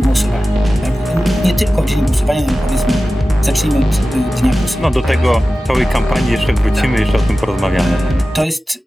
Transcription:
Already playing: string section D#3 G#3 G#4, ambient pad D#5
0.03 detuned saw bass G#1, closed hi-hat
0.15 wobble bass G#1
0.24 closed hi-hat
0.44 closed hi-hat
0.55 detuned saw bass G#1
0.65 snare
0.76 wobble bass B1, kick, closed hi-hat
0.85 closed hi-hat
1.05 open hi-hat
1.17 detuned saw bass G#1
1.26 snare, closed hi-hat
1.37 wobble bass G#1
1.46 closed hi-hat
1.58 kick
1.67 closed hi-hat
1.78 wobble bass G#1
1.87 closed hi-hat
2.07 wobble bass G#1, string section G4, kick, closed hi-hat
2.39 kick, closed hi-hat
2.48 detuned saw bass D#1, snare, closed hi-hat
2.69 open hi-hat
2.89 wobble bass G#1, snare, closed hi-hat
3.10 wobble bass G#1, closed hi-hat
3.21 kick
3.30 detuned saw bass G#1, closed hi-hat
3.41 wobble bass G#1
3.50 closed hi-hat
3.71 closed hi-hat
3.82 detuned saw bass G#1
3.91 snare
4.02 wobble bass B1, closed hi-hat
4.12 closed hi-hat
4.32 open hi-hat
4.43 detuned saw bass G#1
4.52 snare, closed hi-hat
4.73 closed hi-hat
4.84 kick
4.93 closed hi-hat
5.04 detuned saw bass D#2
5.14 closed hi-hat
5.34 wobble bass G#1, kick, closed hi-hat
5.66 kick, closed hi-hat
5.75 detuned saw bass D#1, snare, closed hi-hat
5.95 open hi-hat
6.16 wobble bass G#1, snare, closed hi-hat
6.36 wobble bass G#1, closed hi-hat
6.47 kick
6.56 detuned saw bass G#1, closed hi-hat
6.68 wobble bass G#1
6.77 closed hi-hat
6.97 closed hi-hat
7.08 detuned saw bass G#1
7.18 snare
7.29 wobble bass B1, kick, closed hi-hat
7.38 closed hi-hat
7.58 open hi-hat
7.70 wobble bass G#1
7.79 snare, closed hi-hat
7.99 closed hi-hat
8.11 detuned saw bass G#1, kick
8.20 closed hi-hat
8.40 closed hi-hat

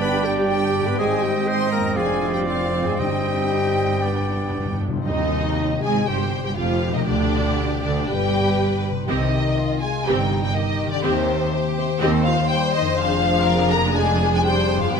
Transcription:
Already playing: double bass section G1, harp G2 G3 G4 D5, cello section G2, bassoon D4, viola section D4 G4, oboe D5, violin section G5, flute G5
0.00 french horn section B3, clarinet B4, violin section B5
0.24 french horn section G3, clarinet G4, violin section G5
0.48 french horn section G3, clarinet G4, violin section G5
0.80 harp G#2
0.85 harp G3, french horn section B3, clarinet B4, violin section B5
0.89 harp D#4
0.94 harp C5
0.98 double bass section G#1, cello section G#2, french horn section G#3, viola section C4, bassoon C4, clarinet G#4, violin section D#5 G#5, oboe D#5
1.22 french horn section G3, clarinet G4, violin section G5
1.47 french horn section C4, clarinet C5, violin section C6
1.71 french horn section A#3, clarinet A#4, violin section A#5
1.79 harp F2
1.83 harp G#3
1.87 harp D4
1.92 french horn section G#3, harp C5, violin section D5, oboe D5
1.96 double bass section F1, cello section F2, viola section F4, clarinet G#4, flute F5, violin section G#5
2.34 french horn section G3, clarinet G4, violin section G5
2.46 french horn section F3, clarinet F4, violin section F5
2.81 harp G2
2.86 french horn section G#3, harp C4, clarinet G#4, violin section G#5
2.95 viola section D#4, clarinet G4, harp C5, violin section G5
2.99 double bass section G1, cello section G2, timpani G2, french horn section G3, oboe D#5, violin section G5, flute G5
3.85 harp G2
3.90 harp B3
3.94 harp D4
3.99 harp D5, oboe D5
4.03 timpani G2, viola section B3 D4, bassoon B3
4.12 timpani G2
4.19 timpani G2
4.27 timpani G2
4.34 timpani G2
4.42 timpani G2
4.50 timpani G2
4.58 timpani G2
4.65 timpani G2
4.73 timpani G2
4.81 timpani G2
4.88 timpani G2, harp C3
4.93 timpani G2, harp C4
4.97 harp D#4
5.02 harp C5
5.06 cello section D#2, double bass section D#2, timpani C3, french horn section D#3, viola section D#4, violin section D#5
5.82 double bass section G#1, cello section G#2, french horn section G#3, viola section G#4, violin section G#5
6.07 double bass section G1, cello section G2, french horn section G3, viola section G4, violin section C5 G5
6.44 cello section G2, french horn section G3, viola section G4, violin section G5
6.56 double bass section F1, cello section F2, french horn section F3, viola section F4, violin section G4 F5
6.88 harp B2
6.93 cello section D#2, french horn section D#3, harp D4, viola section D#4, violin section D#5
6.97 harp F4
7.02 harp G4
7.06 double bass section D2, cello section D2, french horn section D3, viola section D4, violin section D5
7.83 double bass section D2, cello section D2, french horn section D3, viola section D4, violin section D5
8.09 double bass section G1, cello section G2, french horn section G3, viola section G4, violin section B4 G5
8.90 harp C3
8.95 harp C4
8.99 harp D#4
9.04 harp G4
9.08 double bass section C2, timpani C3, cello section C3, french horn section D#3, viola section C4 G4, violin section G4 D#5
9.57 violin section F4
9.81 french horn section G#3, violin section G#5
10.06 double bass section G1, cello section G2, french horn section G3, viola section C4 G4, violin section D#4 G5
10.43 french horn section G3, violin section G5
10.55 french horn section D#3, violin section G4 D#5
10.87 harp D#3
10.91 french horn section D3, harp C4, violin section D5
10.96 harp D#4
11.00 french horn section C3, viola section C4 G4, harp G4, violin section C5
11.04 double bass section D#2, cello section D#2
11.53 violin section G4
11.77 french horn section C3, violin section C5
12.01 cello section D#2, double bass section D#2, french horn section D#3, viola section C4 G4, violin section C5 D#5
12.25 french horn section F3, violin section F5
12.49 french horn section G3, violin section G5
12.74 french horn section D#3, violin section D#5
12.81 harp F2
12.86 harp D4
12.90 harp G#4
12.98 double bass section F1, cello section F2, french horn section F3, viola section D4 G#4, violin section F5
13.47 violin section A#4
13.72 french horn section A#3, violin section A#5
13.96 french horn section G#3, violin section G#4 G#5
14.32 french horn section G#3, violin section G#5
14.45 french horn section G3, violin section C5 G5
14.76 harp G2
14.80 french horn section F3, harp B3, violin section F5
14.85 harp D4
14.89 french horn section G3, harp G4
14.94 double bass section G1, cello section G2, viola section B3 G4, violin section B4 G5

